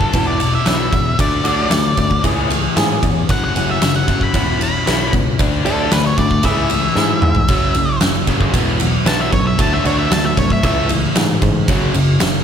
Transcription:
Already playing: F#2 C#3 F#3 A4
0.01 kick
0.13 E1 E2 B2 E3 F#3 B3 E4, kick, ride
0.27 D5
0.40 E2 B2, muted clean electric guitar stroke, ride
0.55 E5
0.66 B1 E2 B2 E3 F#3 B3 E4, snare, ride
0.92 E2 B2, muted clean electric guitar stroke, kick, ride
1.18 D2 D3 A3 D4 D5, muted clean electric guitar stroke, kick, ride
1.44 D2 D3 F#3 A3 D4 F#4, ride
1.70 D2 D3 A3, muted clean electric guitar stroke, snare, ride
1.97 D2 D3 A3, muted clean electric guitar stroke, kick, ride
2.11 kick
2.23 C#2 A2 E3 A3 C#4 G#4, kick, ride
2.50 A2 E3, muted clean electric guitar stroke, ride
2.76 G#2 A2 E3 A3 C#4 G#4, snare, ride
3.02 E2 A2 E3, muted clean electric guitar stroke, kick, ride
3.29 F#1 F#2 C#3 F#3 F#5, muted clean electric guitar stroke, kick, ride
3.44 F#5
3.55 F#1 F#2 C#3 E3 A3 C#4 F#4, ride
3.71 E5
3.81 F#1 F#2 C#3, muted clean electric guitar stroke, snare, ride
3.96 F#5
4.07 F#1 F#2 C#3 F#3, muted clean electric guitar stroke, kick, ride
4.21 B5, kick
4.33 E1 E2 B2 E3 F#3 B3 E4, kick, ride
4.60 E2 B2 B5, muted clean electric guitar stroke, ride
4.86 B1 E2 B2 E3 F#3 B3 E4, snare, ride
5.13 C#2 E2 B2, muted clean electric guitar stroke, kick, ride
5.39 D2 D3 A3 D4, muted clean electric guitar stroke, kick, ride
5.64 D2 D3 F#3 A3 D4 A4, ride
5.91 D2 D3 A3 B4, muted clean electric guitar stroke, snare, ride
6.06 C#5
6.18 D2 D3 A3 D5, muted clean electric guitar stroke, kick, ride
6.31 kick
6.43 C#2 A2 E3 A3 E4 G#4 E5, kick, ride
6.69 A2 E3, muted clean electric guitar stroke, ride
6.95 G#2 A2 E3 A3 E4 G#4, snare
7.21 G#2 A2 E3, muted clean electric guitar stroke, mid tom
7.35 floor tom
7.48 F#1 F#2 C#3 F#3, kick, ride
7.75 F#1 F#2 C#3, ride
8.01 F#1 F#2 C#3, snare, ride
8.27 F#1 F#2 C#3 F#3, kick, ride
8.41 kick
8.54 E1 E2 B2 E3 F#3 B3, kick, ride
8.80 E2 B2 E3 F#3, ride
9.05 B1 E2 B2 E3 F#3 B3 A5, snare, ride
9.21 E5
9.32 B1 E2 B2 E3 F#3 C#5, kick, ride
9.47 E5
9.58 D2 D3 F#3 A3 D4 A5, kick, ride
9.73 E5
9.84 D2 D3 F#3 A3 D4 C#5, ride
9.99 E5
10.10 D2 D3 F#3 A3 A5, snare, ride
10.25 E5
10.37 C2 D3 F#3 A3 C#5, kick, ride
10.50 E5, kick
10.63 C#2 A2 C#3 E3 A3 E5, kick, ride
10.89 A2 C#3 E3, ride
11.16 G#2 A2 C#3 E3, snare, ride
11.41 G#2 A2 C#3 E3, kick, ride
11.68 F#1 F#2 C#3 F#3, kick, ride
11.94 F#1 F#2 C#3, ride
12.20 F#1 F#2 C#3, snare, ride

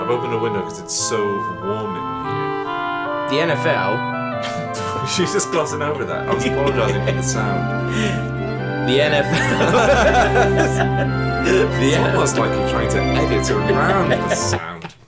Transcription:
Already playing: E3 E4 A4 E5
0.11 G#4 B4 B5
0.33 E4
0.55 G#3 E5
0.76 E4
0.97 A2 A3 C5 C6
1.19 E4
1.40 E5
1.61 C4 A4
1.82 C4 E4 A4 C6
2.03 C4
2.23 D3 D4 G4 B5
2.44 F4
2.64 F4 D5 B5
2.85 B3
3.06 F4 D5 B5
3.27 B3
3.48 B2 B3 B4 G5
3.69 G4
3.90 D5
4.11 B3 E5
4.32 A2 A3 D5 F5
4.54 F4 F5
4.67 C5
4.76 G2 G3 A4 C6
5.21 D4 G4 E5 C6
5.43 C4
5.65 G2 B3 B5
5.87 G3 E4 G4 C5 D5
5.97 F4 D5
6.08 C2 C3 G3 C4 E4 G4 E5 G5
6.30 G4
6.52 C5
6.72 C4 C5 A5
6.93 C5 G5
7.13 C4
7.34 C3 A3 D4 F4 A4 F5
7.54 F4 D5
7.96 A3
8.17 D5
8.37 A3 G4 E5
8.48 A4 F5
8.58 B1 B2 G3 D4 G4 B4 G5
8.79 G4
9.00 D5
9.20 G3 D5 B5
9.41 C5 D5 A5
9.62 G3
9.82 C2 C3 C4 E4 G4 C5 G5
10.02 G4 E5
10.24 C5
10.45 G3
10.65 C5
10.86 G3
11.06 C3 F3 A3 C4 F4 A4 F5
11.27 F4 G4
11.49 F4 C5 D5
11.69 A3 C5 D5 B5
11.90 F4 C5 F5 A5
12.12 A3
12.31 C2 C3 E3 G3 C4 E4 G4 C5 E5 G5
12.53 E4
12.73 C5 D5
12.93 G3 F5 D6
13.15 E4 C5 E5 C6
13.36 G3
13.55 F1 F2 F3 A3 D4 F4 D5 A5
13.77 D4 D5
13.98 F3 A3 D4 F4 G4 A4 C5 D5
14.19 F3 A4
14.40 G1 G2 F3 G3 B3 D4 F4 B4

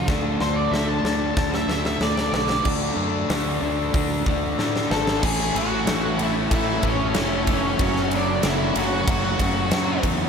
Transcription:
0.06 D2 D3 A3 D4 F#4, kick, snare
0.11 D4
0.40 D2 C5, snare
0.56 D5
0.70 D2 D3 A3 D4 F#4 E5, snare
0.88 A5
1.04 D2 D3 A3 D4 F#4, snare
1.21 muted clean electric guitar stroke
1.36 D2 D3 A3 D4, kick, snare
1.52 A3 D4 F#4 E5, snare
1.67 D2 D3 A3 D4 F#4, snare
1.84 E5, muted clean electric guitar stroke, snare
2.00 D2 D3 A3 D4 F#4 D5, snare
2.17 A3 D4 F#4, snare
2.32 B1 D3 A3 D4 F#4 D5, snare
2.48 A3 D4 F#4, snare
2.65 D2 D3 A3 D4, kick, crash
2.96 F#2 D3 A3 D4
3.29 D2 D3 A3 D4, snare, open hi-hat
3.62 D2 D3 A3 D4
3.94 D2 D3 A3 D4, kick, open hi-hat
4.26 D2 D3 A3 D4, kick
4.58 A2 D3 A3 D4, snare
4.76 snare
4.90 G#1 D3 A3 D4 A4, snare
5.07 snare
5.23 A1 A2 E3 A3 C#4 E4 G#4 E5 C#6, kick, crash
5.40 snare
5.55 A1 A2 E3 A3 F#4, ride
5.87 A1 A2 E3 A3, snare, ride
6.18 A2 E3 A3 C#4 E4, ride
6.23 E4
6.51 A1 A2 E3 A3 E4, kick, ride
6.83 A1 A2 E3 A3, kick, ride
6.88 C#4
7.14 F1 A2 E3 A3 C#4 E4, snare, ride
7.47 A2 E3 A3, kick, ride
7.52 C#4
7.79 F#1 F#2 C#3 F#3 A3 C#4 F#4 F#5, kick, ride
7.83 C#4
7.96 snare
8.11 F#2 C#3 F#3, ride
8.15 D4
8.43 F#1 F#2 C#3 F#3, snare, ride
8.49 E4
8.75 F#1 F#2 C#3 F#3 A3 C#4 F#4, ride
9.07 F#1 F#2 C#3 F#3, kick, ride
9.39 F#1 F#2 C#3 F#3, kick, ride
9.71 F#2 C#3 F#3 A3 C#4 F#4, snare, ride
10.03 E2 F#2 C#3 F#3, kick, ride

